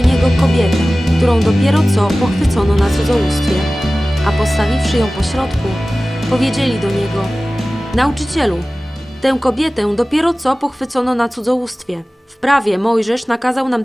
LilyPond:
<<
  \new Staff \with { instrumentName = "Fiddle" } { \time 4/4 \key d \major \tempo 4 = 87 b'2.~ b'8 r8 | d''2 e''4 d''8 b'8~ | b'2.~ b'8 r8 | d''2 e''4 fis''8 d''8 |
b'4 b'8 b'8 a'4. r8 | }
  \new Staff \with { instrumentName = "Overdriven electric guitar" } { \time 4/4 \key d \major r1 | <d a d' fis'>16 <a d' fis'>16 <d a d' fis'>8 <d a d' fis'>8 <d a d' fis'>16 <a d' fis'>8 <a d' fis'>16 <d a d' fis'>16 <a d' fis'>16 <d a d' fis'>8 <d a d' fis'>16 <a d' fis'>16 | <a, e a b e'>16 <a b e'>16 <e a b e'>8 <a, e a b e'>8 <e a b e'>16 <a b e'>8 <a b e'>16 <e a b e'>16 <a b e'>16 <a, e a b e'>8 <d a d' fis'>16 <a d' fis'>16 | <d a d' fis'>16 <a d' fis'>16 <d a d' fis'>8 <d a d' fis'>8 <d a d' fis'>16 <a d' fis'>8 <a d' fis'>16 <d a d' fis'>16 <a d' fis'>16 <d a d' fis'>8 <d a d' fis'>16 <a d' fis'>16 |
<e, b, e g b e'>16 <e g b e'>16 <e g b e'>8 <e, b, e g b e'>8 <e g b e'>16 <e g b e'>16 <d a d' e'>16 <a d' e'>16 <d a d' e'>16 <a d' e'>16 <d a d' e'>8 <d a d' e'>16 <a d' e'>16 | }
  \new Staff \with { instrumentName = "Steel-string acoustic guitar" } { \time 4/4 \key d \major <e, b, e g b g'>8 <e g b g'>8 <e g b g'>8 <e g b g'>8 <g, d g b d' g'>8 <g b d' g'>8 <g b d' g'>8 <g b d' g'>8 | <d a d' fis'>8 <a d' fis'>8 <d a d' fis'>8 <a d' fis'>8 <d a d' fis'>8 <a d' fis'>8 <d a d' fis'>8 <a d' fis'>8 | <a, e a b e'>8 <a b e'>8 <e a b e'>8 <a b e'>8 <a, e a b e'>8 <a b e'>8 <e a b e'>8 <a d' fis'>8 | <d a d' fis'>8 <a d' fis'>8 <d a d' fis'>8 <a d' fis'>8 <d a d' fis'>8 <a d' fis'>8 <d a d' fis'>8 <a d' fis'>8 |
<e, b, e g b e'>8 <e g b e'>8 <e g b e'>8 <e g b e'>8 <d a d' e'>8 <a d' e'>8 <d a d' e'>8 <a d' e'>8 | }
  \new Staff \with { instrumentName = "Fingered electric bass" } { \clef bass \time 4/4 \key d \major e,8 e,4 e,8 g,4 g,16 fis,16 e,16 d,16 | d,4. d,2 e,16 r16 | a,,8 a,,4 a,,2 d,8 | d,4. d,2 d,16 r16 |
e,8 e,4 e,8 d,4. d,8 | }
  \new DrumStaff \with { instrumentName = "Drums" } \drummode { \time 4/4 <bd cymr>8 cymr8 <cymr sn>8 cymr8 cymr8 cymr8 <cymr sn>8 <bd cymr>8 | <cymc bd>8 cymr8 <cymr sn>8 cymr8 cymr8 cymr8 <cymr sn>8 <bd cymr>8 | <bd cymr>8 cymr8 <cymr sn>8 cymr8 cymr8 cymr8 <cymr sn>8 <bd cymr>8 | cymr8 cymr8 <cymr sn>8 cymr8 cymr8 cymr8 <cymr sn>8 <bd cymr>8 |
<bd cymr>8 cymr8 <cymr sn>8 cymr8 tommh8 sn16 sn16 bd8 bd16 sn16 | }
>>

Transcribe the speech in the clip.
niego kobietę, którą dopiero co pochwycono na cudzołóstwie, a postawiwszy ją pośrodku, powiedzieli do niego: Nauczycielu, tę kobietę dopiero co pochwycono na cudzołóstwie. W prawie Mojżesz nakazał nam